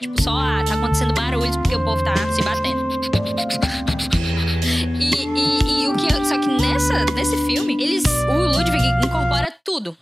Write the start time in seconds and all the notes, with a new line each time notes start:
Already playing: B3
0.18 D2 D3, kick, closed hi-hat
0.22 A4
0.66 A3, closed hi-hat
0.91 D2
1.16 C4 F4, cross-stick, closed hi-hat
1.41 closed hi-hat
1.65 E2 D3, kick, closed hi-hat
1.69 C5
2.14 A3, snare
2.40 snare
2.64 C4
3.13 A3 D5, mid tom
3.38 F5
3.63 C4 G5, floor tom
3.88 floor tom
4.13 E2 E3, kick, crash
4.62 B3, closed hi-hat
5.11 D4 A4, cross-stick, closed hi-hat
5.60 B3, kick, closed hi-hat
5.87 G4
6.09 D4 G4, kick, closed hi-hat
6.59 D2 B3 B4, closed hi-hat
7.07 D4, cross-stick, closed hi-hat
7.31 closed hi-hat
7.56 B3, closed hi-hat
8.05 B1 B2 D5, kick, closed hi-hat
8.53 F3 F5, closed hi-hat
8.79 B1, closed hi-hat
9.02 F4, cross-stick, closed hi-hat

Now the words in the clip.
Tipo, só, ah, tá acontecendo barulhos porque o povo tá se batendo. E, e, e, o que. Só que nessa, nesse filme, eles. O Ludwig incorpora tudo.